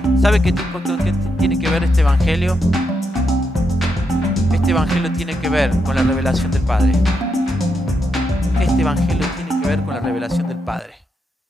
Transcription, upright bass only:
0.04 C2
0.45 C2
0.99 G1
1.39 C2
1.80 C2
2.20 F1
2.62 F1
3.15 C2
3.55 F1
3.97 F1
4.36 F1
4.77 F1
5.32 C2
5.71 F1
6.13 F1
6.53 C2
6.94 C2
7.48 G1
7.88 C2
8.29 C2
8.69 C2
9.10 C2
9.64 G1

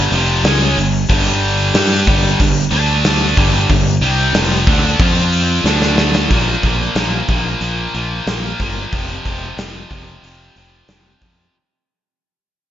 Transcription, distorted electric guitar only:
Already playing: G2 D3 G3
0.13 F2 C3 F3
0.46 C#3 G#3 C#4
0.77 G2 D3
1.09 G2 D3 G3
1.75 G3 D4 G4
2.07 G2 D3 G3
2.40 G2 D3
2.72 D3 A3 D4
3.37 G2 D3 G3
3.70 G2 D3
4.02 C3 G3 C4
4.35 F2 C3 F3
4.68 D3 A3 D4
5.01 F3 C4 F4
5.67 D3 A3 D4
6.32 A#2 F3 A#3
6.65 A#2 F3 A#3
6.97 A#2 F3 A#3
7.29 A#2 F3 A#3
7.62 A#2 F3 A#3
7.95 A#2 F3 A#3
8.28 A#2 F3 A#3
8.60 A#2 F3 A#3
8.93 F2 C3 F3
9.25 F2 C3 F3
9.58 F2 C3 F3
9.91 F2 C3 F3
10.24 F2 C3 F3
10.58 F2 C3 F3
10.90 F2 C3 F3
11.23 F2 C3 F3

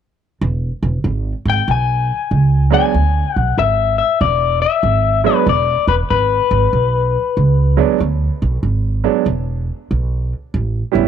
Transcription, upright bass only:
0.41 E1
0.83 E1
1.04 G#1
1.45 G#1
1.68 B1
2.31 C#2
2.94 D2
3.36 B1
3.58 G#1
4.21 E1
4.83 G#1
5.47 E1
5.87 E1
6.11 G#1
6.51 G#1
6.73 B1
7.37 C#2
8.00 D2
8.42 B1
8.63 G#1
9.26 E1
9.91 B1
10.54 A1
10.95 A1

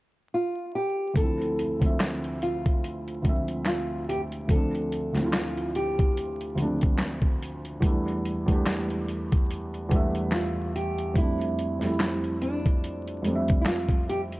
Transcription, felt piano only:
1.14 D2 F3 A3
1.19 C4 E4
1.79 D2 F3 A3
1.84 C4 E5
3.22 D2 F3 A3
3.27 C4 E5
4.48 D2 F3 A3
4.52 C4 D4
5.13 D2 F3 A3
5.18 C4 E4
5.26 F4
6.55 D2 F3 A3
6.60 C4 D4
7.80 E2 G3 A3
7.85 D4 E4
8.46 E2 G3 A3
8.51 D4 G4
9.89 E2 G3 A3
9.94 D4 E5
11.14 F2 G3 A3
11.19 C4 D4
11.79 F2 G3 A3
11.84 C4 E4
13.22 F2 G3 A3
13.27 C4 D4
13.35 E5

